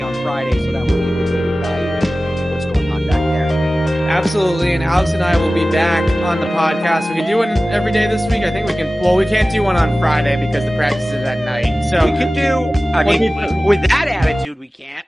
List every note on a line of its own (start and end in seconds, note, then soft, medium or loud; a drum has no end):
0.00 0.17 C2 loud
0.00 0.84 C3 medium
0.00 0.48 D3 medium
0.00 0.48 F3 medium
0.00 0.48 A#3 medium
0.00 0.85 A#3 medium
0.00 0.86 D4 medium
0.00 0.48 F4 medium
0.00 0.87 F4 medium
0.00 0.55 C5 medium
0.14 0.49 G1 medium
0.14 closed hi-hat soft
0.52 0.86 E1 medium
0.52 1.67 A#4 medium
0.52 kick medium
0.52 closed hi-hat soft
0.86 2.70 D#3 medium
0.86 3.06 F3 medium
0.86 2.70 G3 medium
0.86 2.70 C4 medium
0.86 3.06 D#4 medium
0.86 2.70 G4 medium
0.86 3.07 G4 medium
0.86 kick loud
0.86 closed hi-hat medium
0.90 1.96 F1 loud
0.90 3.08 G#4 medium
0.90 3.09 A#4 medium
1.26 closed hi-hat soft
1.64 1.98 D#5 medium
1.64 closed hi-hat medium
2.01 2.71 F1 medium
2.01 2.71 C5 medium
2.01 snare loud
2.01 closed hi-hat medium
2.37 closed hi-hat soft
2.74 3.08 D2 medium
2.74 3.13 A#4 medium
2.74 kick medium
2.74 closed hi-hat soft
3.08 5.28 D#3 medium
3.08 4.93 G3 medium
3.08 4.93 A#3 medium
3.08 5.29 D#4 medium
3.08 4.93 D#4 medium
3.08 4.93 A#4 medium
3.08 kick loud
3.08 closed hi-hat medium
3.12 4.56 D#2 medium
3.12 3.18 F#4 medium
3.12 5.31 C5 medium
3.12 3.50 F5 loud
3.19 5.33 G4 medium
3.49 3.87 D#5 medium
3.49 closed hi-hat soft
3.87 4.21 C5 medium
3.87 closed hi-hat medium
4.23 snare loud
4.23 closed hi-hat medium
4.59 4.98 C2 medium
4.59 closed hi-hat medium
4.97 5.30 E2 medium
4.97 5.35 D#5 medium
4.97 kick medium
4.97 closed hi-hat soft
5.30 7.50 F3 medium
5.30 7.15 G3 medium
5.30 7.15 G#3 medium
5.30 7.15 C4 medium
5.30 7.51 D#4 medium
5.30 7.52 F4 medium
5.30 7.15 C5 medium
5.30 kick loud
5.30 closed hi-hat medium
5.34 6.45 F2 medium
5.34 7.51 G#3 medium
5.34 7.54 A#4 medium
5.34 5.69 C5 medium
5.71 6.06 C5 medium
5.71 closed hi-hat soft
6.08 6.45 C5 medium
6.08 kick loud
6.08 closed hi-hat medium
6.46 6.80 D#5 loud
6.83 7.53 G#5 medium
7.20 8.26 F5 medium
7.52 9.72 G#3 medium
7.52 9.73 F4 medium
7.52 kick medium
7.52 closed hi-hat medium
7.56 8.26 G#1 medium
7.56 9.74 A#4 medium
7.56 9.75 C5 medium
7.93 closed hi-hat soft
8.30 9.00 G1 medium
8.30 8.65 F5 medium
8.30 kick medium
8.30 closed hi-hat medium
8.67 9.44 D#5 medium
8.67 cross-stick loud
8.67 closed hi-hat medium
9.03 9.38 G#1 medium
9.03 closed hi-hat soft
9.41 9.75 A1 medium
9.41 9.79 G5 medium
9.41 kick medium
9.41 closed hi-hat medium
9.74 11.94 A#2 medium
9.74 11.95 G#3 medium
9.74 11.96 D#4 medium
9.74 kick loud
9.74 closed hi-hat medium
9.79 11.60 A#1 medium
9.79 11.97 G4 medium
9.79 11.98 C5 medium
9.79 10.53 F5 medium
10.15 closed hi-hat soft
10.52 10.90 D#5 medium
10.52 closed hi-hat medium
10.89 11.43 D#5 medium
10.89 cross-stick loud
10.89 closed hi-hat medium
11.25 closed hi-hat soft
11.43 11.65 D5 medium
11.63 11.97 D2 medium
11.63 12.75 F5 medium
11.63 kick medium
11.63 closed hi-hat medium
11.97 12.71 D#2 loud
11.97 14.18 D4 medium
11.97 14.17 D#4 medium
11.97 kick loud
11.97 closed hi-hat medium
12.02 14.19 G4 medium
12.02 12.09 E5 medium
12.11 14.24 F5 medium
12.38 closed hi-hat soft
12.74 13.45 D2 medium
12.74 13.13 F5 medium
12.74 kick loud
12.74 closed hi-hat medium
13.12 13.82 G5 medium
13.12 cross-stick loud
13.12 closed hi-hat medium
13.48 13.86 D#2 medium
13.48 closed hi-hat soft
13.85 14.19 B1 medium
13.85 kick medium
13.85 closed hi-hat medium
14.20 14.45 C2 loud
14.20 14.45 C3 medium
14.20 14.45 C4 medium
14.20 kick loud
14.20 closed hi-hat medium
14.24 14.45 A#4 medium
14.24 14.45 F5 loud
14.24 14.45 F5 medium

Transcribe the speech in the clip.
on Friday. So that will be a good way to evaluate it, what's going on back there. Absolutely. And Alex and I will be back on the podcast. We can do one every day this week. I think we can, well, we can't do one on Friday because the practice is at night. So we could do, I mean, with that attitude, we can't.